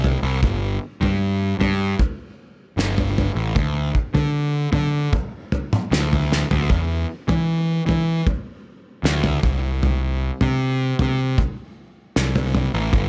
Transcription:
Already playing: C2
0.04 floor tom
0.23 C2
0.42 G1, kick, floor tom
1.01 G2, floor tom
1.59 G2, floor tom
1.99 kick, floor tom
2.77 G1, snare
2.98 floor tom
3.18 floor tom
3.35 A1
3.55 D2, kick, floor tom
3.95 kick
4.14 D3, floor tom
4.72 D3, floor tom, mid tom
5.13 kick, floor tom, mid tom
5.52 floor tom
5.73 mid tom
5.91 D2, snare
6.13 floor tom
6.32 snare
6.51 D2, floor tom
6.70 E2, kick, floor tom
7.28 E3, floor tom
7.86 E3, floor tom
8.27 kick, floor tom
9.03 D2, snare
9.24 floor tom
9.43 C2, kick, floor tom
9.83 floor tom
10.41 C3, floor tom
10.99 C3, floor tom
11.38 kick, floor tom
12.16 C2, snare
12.36 floor tom
12.55 floor tom
12.74 A1
12.93 G1, kick, floor tom

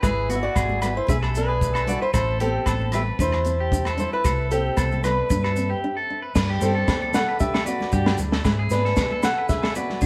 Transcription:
0.03 G#1 G#3 E4 G#4 B4 E5 G#5 B5, kick, cross-stick, low agogo, maracas
0.29 B3 F#4, closed hi-hat, high conga, maracas
0.35 E5
0.43 F#4 D5
0.55 G#1 B3 G#4, kick, cross-stick, low agogo, maracas
0.69 A3, high conga
0.81 B3 B4, cross-stick, closed hi-hat, low conga, low agogo, maracas
0.97 E4 C5
1.08 B1 D4 G#4 B4 E5, kick, high conga, maracas
1.22 A4, cross-stick, low agogo
1.34 C4 D4 B4, closed hi-hat, high conga, maracas
1.48 G#4
1.61 kick, maracas
1.74 A4, cross-stick, low agogo, maracas
1.87 D4 F#4 D5, closed hi-hat, low conga, maracas
2.02 E4 B4 C5
2.13 A1 A3 C4 E4 A4 C5 A5 B5, kick, cross-stick, low agogo, maracas
2.40 B3 C4 G4 A4, closed hi-hat, high conga
2.66 A1 B3 A4, kick, cross-stick, low agogo, maracas
2.80 E3, high conga
2.92 B3 G4 B4 E5, cross-stick, closed hi-hat, low conga, low agogo, maracas
3.19 E2 D4 E4 B4 C5, kick, high conga, maracas
3.32 muted clean electric guitar stroke, cross-stick, low agogo
3.45 C4, closed hi-hat, high conga, maracas
3.60 G4
3.72 D4, kick, maracas
3.85 A4, cross-stick, low agogo, maracas
3.97 D4 E4 C5, closed hi-hat, low conga, maracas
4.13 E4 B4
4.24 C2 A3 A4 E5, kick, cross-stick, low agogo, maracas
4.51 C4 G4 A4, muted nylon-string guitar stroke, closed hi-hat, high conga, maracas
4.77 C2 B3 A4, kick, cross-stick, low agogo, maracas
4.91 A3, high conga, low conga, maracas
5.03 B3 D4 B4, cross-stick, closed hi-hat, low conga, low agogo, maracas
5.29 G2 D4 B4, kick, high conga, maracas
5.44 A4, cross-stick, low agogo
5.56 C4, closed hi-hat, high conga, maracas
5.70 G4
5.84 D4
5.97 A4
6.10 D4
6.22 B4
6.35 G2 A3 B4 D5 A5 B5, kick, snare, crash, low agogo, maracas
6.50 G4
6.61 G2 B3 C4 A4, high conga, maracas
6.75 A4
6.88 B3, kick, snare, low agogo, maracas
7.01 A3 A4, high conga
7.13 B3 A4 F#5, snare, low conga, low agogo, maracas
7.29 B4
7.40 D4 G4 E5, kick, maracas
7.54 A4, snare, low agogo
7.66 C4 F#4 B4 D5, high conga, maracas
7.81 snare, low conga
7.92 G2 D4 G4, kick, maracas
8.06 snare, high conga, low agogo
8.18 D2 D4, low conga, maracas
8.32 A4, snare
8.44 G#2 G#3 E5 G#5 B5, muted clean electric guitar stroke, kick, snare, low agogo, maracas
8.59 G#4
8.70 G#2 B3 D4 B4, snare, high conga, maracas
8.85 A4, snare
8.96 B3, kick, snare, low agogo, maracas
9.11 A3 A4, high conga
9.23 B3 A4 F#5, snare, low conga, low agogo, maracas
9.38 B4
9.49 D4 G#4 E5, kick, snare, maracas
9.63 A4, snare, low agogo
9.75 C4 F#4 B4 D5, high conga, maracas
9.90 snare, low conga
10.01 G#2 D4 G#4, kick, maracas

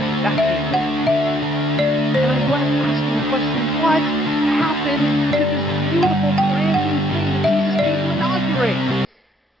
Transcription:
Already playing: D3 C5
0.00 A3 D4
0.35 D3 A3 D4 E5
0.71 A3 D4 F#5
1.06 D3 A3 D4 E5
1.42 A3 D4
1.78 D3 A3 D4 D5
2.14 A3 D4 C5
2.48 D3 A3 D4
2.83 A3 D4
3.19 D3 A3 D4
3.54 A3 D4
3.90 D3 A3 D4
4.26 A3 D4
4.60 D3 A3 D4
4.97 A3 D4
5.30 G2 D3 G3 D5
5.68 D3 G3
6.03 G2 D3 G3 F#5
6.38 G3 G5
6.42 D3
6.74 G2 D3 F#5
6.78 G3
7.10 D3 G3
7.44 G2 D3 E5
7.49 G3
7.75 D5 E5
7.82 D3 G3
8.17 C3 G3 C4
8.53 G3 C4
8.88 C3 G3 C4

